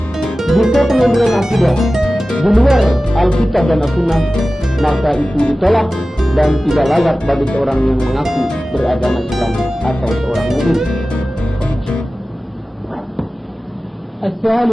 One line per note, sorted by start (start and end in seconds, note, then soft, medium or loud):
0.00 0.37 D#2 medium
0.00 0.14 D#3 medium
0.00 0.14 G3 medium
0.00 0.14 C4 medium
0.00 0.15 D#4 medium
0.00 0.15 G#4 medium
0.14 0.23 D#4 medium
0.22 0.32 D#3 medium
0.22 0.32 G3 medium
0.22 0.32 C4 medium
0.22 0.32 D#4 medium
0.22 0.37 G4 medium
0.22 0.33 G#4 loud
0.39 0.48 A#4 loud
0.48 0.89 C#2 medium
0.48 0.66 C#3 medium
0.48 0.66 G#3 medium
0.48 0.67 B3 medium
0.48 0.67 F4 medium
0.48 0.67 G#4 medium
0.48 0.62 B4 medium
0.63 0.73 C5 medium
0.74 0.84 C#3 loud
0.74 0.84 G#3 loud
0.74 0.84 B3 medium
0.74 0.84 F4 loud
0.74 0.84 G#4 medium
0.74 0.88 C#5 medium
0.90 1.00 D#5 loud
0.98 1.40 G#1 medium
0.98 1.17 C#3 medium
0.98 1.17 G#3 medium
0.98 1.17 B3 medium
0.98 1.17 F4 medium
0.98 1.17 G#4 medium
0.98 1.14 F5 medium
1.14 1.25 G5 loud
1.24 1.35 C#3 loud
1.24 1.35 G#3 loud
1.24 1.35 B3 medium
1.24 1.36 F4 loud
1.24 1.36 G#4 loud
1.24 1.40 G#5 loud
1.42 1.53 F#5 loud
1.50 1.92 C2 loud
1.50 1.69 C3 medium
1.50 1.69 G3 medium
1.50 1.69 A#3 medium
1.50 1.69 D#4 medium
1.50 1.70 G4 medium
1.50 1.68 G5 medium
1.68 1.79 G#5 loud
1.76 1.87 C3 medium
1.76 1.87 G3 medium
1.76 1.87 A#3 loud
1.76 1.87 D#4 loud
1.76 1.87 G4 loud
1.76 1.92 F5 medium
1.94 2.17 D#5 loud
2.02 2.44 G2 medium
2.02 2.21 C3 medium
2.02 2.21 G3 medium
2.02 2.21 A#3 medium
2.02 2.21 D#4 medium
2.02 2.21 G4 medium
2.20 2.29 C5 loud
2.29 2.39 C3 loud
2.29 2.39 G3 medium
2.29 2.39 A#3 loud
2.29 2.39 D#4 loud
2.29 2.39 G4 loud
2.29 2.67 A#4 medium
2.53 2.95 C2 loud
2.53 2.73 C3 medium
2.53 2.73 G3 medium
2.53 2.73 A#3 medium
2.53 2.73 D#4 medium
2.53 2.73 G4 medium
2.70 2.81 C5 loud
2.81 2.91 C3 loud
2.81 2.91 G3 loud
2.81 2.91 A#3 loud
2.81 2.91 D#4 loud
2.81 2.91 G4 loud
2.81 3.21 D5 loud
3.04 3.46 G1 loud
3.04 3.24 D3 medium
3.04 3.25 F3 medium
3.04 3.24 B3 medium
3.04 3.25 D4 medium
3.04 3.25 G4 medium
3.32 3.42 D3 loud
3.32 3.42 F3 loud
3.32 3.42 B3 loud
3.32 3.42 D4 loud
3.32 3.42 G4 loud
3.56 3.98 C2 medium
3.56 3.76 C3 medium
3.56 3.76 G3 medium
3.56 3.76 A#3 medium
3.56 3.76 D#4 medium
3.56 3.76 G4 medium
3.83 3.93 C3 medium
3.83 3.94 G3 medium
3.83 3.93 A#3 medium
3.83 3.94 D#4 medium
3.83 3.94 G4 medium
3.87 4.12 A#4 medium
4.08 4.51 G1 medium
4.08 4.27 C3 medium
4.08 4.27 G3 medium
4.08 4.27 A#3 medium
4.08 4.28 D#4 medium
4.08 4.27 G4 medium
4.08 4.37 D#5 medium
4.34 4.45 C3 medium
4.34 4.45 G3 medium
4.34 4.45 A#3 medium
4.34 4.45 D#4 medium
4.34 4.45 G4 medium
4.38 4.61 D5 medium
4.60 5.03 C2 medium
4.60 4.79 C3 medium
4.60 4.80 G3 medium
4.60 4.79 A#3 medium
4.60 4.79 E4 medium
4.60 4.79 G4 medium
4.60 4.77 C5 medium
4.78 5.01 A#4 medium
4.87 4.97 C3 medium
4.87 4.98 G3 medium
4.87 4.98 A#3 medium
4.87 4.98 E4 medium
4.87 4.98 G4 loud
5.13 5.54 G1 medium
5.13 5.31 C3 medium
5.13 5.31 G3 medium
5.13 5.31 A#3 medium
5.13 5.32 E4 medium
5.13 5.32 G4 medium
5.38 5.49 C3 medium
5.38 5.49 G3 medium
5.38 5.49 A#3 medium
5.38 5.49 E4 medium
5.38 5.49 G4 loud
5.65 6.06 F2 medium
5.65 5.84 F3 medium
5.65 5.84 C4 medium
5.65 5.84 D#4 medium
5.65 5.84 G#4 medium
5.91 6.01 F3 medium
5.91 6.02 C4 medium
5.91 6.02 D#4 medium
5.91 6.02 G#4 loud
5.91 6.15 C5 medium
6.17 6.58 C2 medium
6.17 6.35 F3 medium
6.17 6.35 C4 medium
6.17 6.36 D#4 medium
6.17 6.44 G4 medium
6.17 6.36 G#4 medium
6.43 6.53 F3 medium
6.43 6.53 C4 medium
6.43 6.53 D#4 medium
6.43 6.53 G#4 medium
6.43 6.68 G#4 medium
6.68 7.10 A#1 medium
6.68 6.87 F3 medium
6.68 6.87 G#3 medium
6.68 6.87 C#4 medium
6.68 6.87 F4 medium
6.68 6.88 A#4 medium
6.68 6.76 A#4 loud
6.85 7.09 C#5 medium
6.95 7.05 F3 medium
6.95 7.05 G#3 medium
6.95 7.06 C#4 medium
6.95 7.06 F4 medium
6.95 7.06 A#4 loud
7.20 7.63 A1 medium
7.20 7.39 E3 medium
7.20 7.39 G3 medium
7.20 7.39 C#4 medium
7.20 7.39 E4 medium
7.20 7.39 A4 medium
7.47 7.57 E3 medium
7.47 7.57 G3 medium
7.47 7.57 C#4 medium
7.47 7.57 E4 medium
7.47 7.57 A4 medium
7.71 8.14 G#1 medium
7.71 7.90 D#3 medium
7.71 7.90 G3 medium
7.71 7.90 C4 medium
7.71 7.90 D#4 medium
7.71 7.91 G#4 medium
8.00 8.09 D#3 medium
8.00 8.09 G3 medium
8.00 8.10 C4 medium
8.00 8.09 D#4 medium
8.00 8.10 G#4 loud
8.00 8.25 C5 medium
8.24 8.66 D#2 medium
8.24 8.43 D#3 medium
8.24 8.43 G3 medium
8.24 8.44 C4 medium
8.24 8.44 D#4 medium
8.24 8.44 G#4 medium
8.24 8.51 F5 medium
8.49 8.60 D#3 medium
8.49 8.60 G3 medium
8.49 8.61 C4 medium
8.49 8.61 D#4 loud
8.49 8.61 G#4 medium
8.49 8.75 D#5 medium
8.76 9.18 C#2 medium
8.76 8.95 C#3 medium
8.76 8.95 G#3 medium
8.76 8.95 B3 medium
8.76 8.95 F4 medium
8.76 8.95 G#4 medium
9.03 9.13 C#3 medium
9.03 9.13 G#3 medium
9.03 9.13 B3 medium
9.03 9.13 F4 medium
9.03 9.13 G#4 loud
9.03 9.28 C#5 medium
9.28 9.69 G#1 medium
9.28 9.47 C#3 medium
9.28 9.47 G#3 medium
9.28 9.47 B3 medium
9.28 9.47 F4 medium
9.28 9.47 G#4 medium
9.32 9.54 G5 loud
9.54 9.64 C#3 medium
9.54 9.64 G#3 medium
9.54 9.65 B3 medium
9.54 9.65 F4 medium
9.54 9.65 G#4 loud
9.58 9.80 F5 medium
9.80 10.22 C2 medium
9.80 9.99 C3 medium
9.80 9.99 G3 medium
9.80 9.99 A#3 medium
9.80 9.99 D#4 medium
9.80 9.99 G4 medium
10.06 10.17 C3 medium
10.06 10.17 G3 medium
10.06 10.17 A#3 medium
10.06 10.17 D#4 medium
10.06 10.17 G4 medium
10.11 10.33 A#4 medium
10.33 10.74 G1 medium
10.33 10.51 C3 medium
10.33 10.52 G3 medium
10.33 10.51 A#3 medium
10.33 10.51 D#4 medium
10.33 10.52 G4 medium
10.33 10.48 D#5 loud
10.50 10.60 D5 medium
10.59 10.69 C3 medium
10.59 10.69 G3 medium
10.59 10.69 A#3 medium
10.59 10.69 D#4 medium
10.59 10.69 G4 loud
10.59 10.73 C5 medium
10.74 11.59 C5 medium
10.84 11.26 C2 medium
10.84 11.03 C3 medium
10.84 11.03 G3 medium
10.84 11.03 A#3 medium
10.84 11.03 D#4 medium
10.84 11.03 G4 medium
11.10 11.21 C3 medium
11.10 11.21 G3 medium
11.10 11.21 A#3 medium
11.10 11.21 D#4 medium
11.10 11.21 G4 medium
11.36 11.78 G1 medium
11.36 11.55 C3 medium
11.36 11.55 G3 medium
11.36 11.55 A#3 medium
11.36 11.55 D#4 medium
11.36 11.55 G4 medium
11.61 11.72 C3 medium
11.61 11.72 G3 medium
11.61 11.72 A#3 medium
11.61 11.72 D#4 medium
11.61 11.72 G4 loud
11.86 12.02 C2 medium
11.86 11.99 C3 medium
11.86 11.99 G3 medium
11.86 12.00 A#3 medium
11.86 12.00 D#4 medium
11.86 12.00 G4 medium